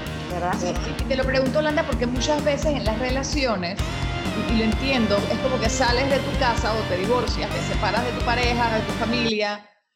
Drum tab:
CC |----------------|------------x---|x---------------|----------------|
RD |x-x-x-x-x-x-x-x-|x-x-x-x-x-x-----|----------------|----------------|
HH |----------------|----------------|----o---o---o---|o---o---o---o---|
SD |----o-------o---|----o-----------|----o-------o---|----o-o-----o---|
BD |------o-o-o-----|o-o---o-o-o-o---|o-o---o-o-------|o-o---o-o-----o-|

CC |x---------------|
RD |----------------|
HH |----o---o---o---|
SD |----o-oo----o---|
BD |--o---o-o-------|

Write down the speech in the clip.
¿verdad? Y, te lo pregunto, Landa, porque muchas veces en las relaciones, y, y, lo entiendo, es como que sales de tu casa o te divorcias, te separas de tu pareja, de tu familia,